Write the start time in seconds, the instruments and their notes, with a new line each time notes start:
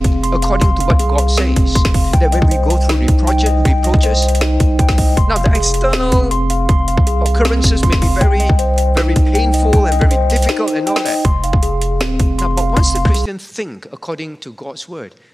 Already playing: tine electric piano C4 G#4 F5 C6
0.04 808-style bass F1, kick, closed hi-hat
0.23 tine electric piano C6, closed hi-hat
0.42 tine electric piano F5, closed hi-hat
0.61 808-style bass F1, tine electric piano C6, kick, closed hi-hat
0.80 tine electric piano F5, closed hi-hat
0.90 808-style bass C2, kick
0.99 tine electric piano G#4, closed hi-hat
1.18 closed hi-hat
1.37 tine electric piano C4, snare, closed hi-hat
1.56 808-style bass F1, kick, closed hi-hat
1.75 808-style bass F1, tine electric piano C6, kick, closed hi-hat
1.85 kick, snare
1.94 tine electric piano F5, kick, open hi-hat
2.13 808-style bass C2, tine electric piano G5, kick, closed hi-hat
2.32 tine electric piano D#5, closed hi-hat
2.42 808-style bass C2, kick
2.51 tine electric piano C5, closed hi-hat
2.70 closed hi-hat
2.89 tine electric piano D#4, snare, closed hi-hat
3.08 808-style bass C2, kick, closed hi-hat
3.27 tine electric piano G5, closed hi-hat
3.46 tine electric piano D#5, closed hi-hat
3.65 808-style bass C2, tine electric piano G5, kick, closed hi-hat
3.84 tine electric piano D#5, closed hi-hat
3.94 808-style bass C2, kick
4.03 tine electric piano C5, closed hi-hat
4.22 closed hi-hat
4.28 closed hi-hat
4.35 closed hi-hat
4.41 tine electric piano D#4, snare, closed hi-hat
4.60 808-style bass C2, kick, closed hi-hat
4.79 808-style bass C2, tine electric piano G5, kick, closed hi-hat
4.89 kick, snare
4.98 tine electric piano D#5, kick, open hi-hat
5.17 808-style bass F1, tine electric piano C6, kick, closed hi-hat
5.36 tine electric piano F5, closed hi-hat
5.46 808-style bass F1, kick
5.55 tine electric piano G#4, closed hi-hat
5.74 closed hi-hat
5.93 808-style bass D#1, tine electric piano C4, snare, closed hi-hat
6.12 808-style bass F1, kick, closed hi-hat
6.31 tine electric piano C6, closed hi-hat
6.50 tine electric piano F5, closed hi-hat
6.69 808-style bass F1, tine electric piano C6, kick, closed hi-hat
6.88 tine electric piano F5, closed hi-hat
6.97 808-style bass C2, kick
7.07 tine electric piano G#4, closed hi-hat
7.26 closed hi-hat
7.45 tine electric piano C4, snare, closed hi-hat
7.64 808-style bass F1, kick, closed hi-hat
7.83 808-style bass F1, tine electric piano C6, kick, closed hi-hat
7.92 kick, snare
8.02 tine electric piano F5, kick, open hi-hat
8.21 808-style bass C2, tine electric piano G5, kick, closed hi-hat
8.40 tine electric piano D#5, closed hi-hat
8.49 808-style bass C2, kick
8.59 tine electric piano C5, closed hi-hat
8.78 closed hi-hat
8.97 tine electric piano D#4, snare, closed hi-hat
9.16 808-style bass C2, kick, closed hi-hat
9.35 tine electric piano G5, closed hi-hat
9.54 tine electric piano D#5, closed hi-hat
9.73 808-style bass C2, tine electric piano G5, kick, closed hi-hat
9.92 tine electric piano D#5, closed hi-hat
10.01 808-style bass C2, kick
10.11 tine electric piano C5, closed hi-hat
10.30 closed hi-hat
10.36 closed hi-hat
10.42 closed hi-hat
10.49 tine electric piano D#4, snare, closed hi-hat
10.68 closed hi-hat
10.87 tine electric piano G5, closed hi-hat
10.96 snare
11.06 tine electric piano D#5, open hi-hat
11.25 808-style bass F1, tine electric piano C6, kick, closed hi-hat
11.44 tine electric piano F5, closed hi-hat
11.53 808-style bass F1, kick
11.63 tine electric piano G#4, closed hi-hat
11.81 closed hi-hat
12.01 808-style bass D#1, tine electric piano C4, snare, closed hi-hat
12.20 808-style bass F1, kick, closed hi-hat
12.38 tine electric piano C6, closed hi-hat
12.57 tine electric piano F5, closed hi-hat
12.76 808-style bass F1, tine electric piano C6, kick, closed hi-hat
12.95 tine electric piano F5, closed hi-hat
13.05 808-style bass C2, kick
13.14 tine electric piano G#4, closed hi-hat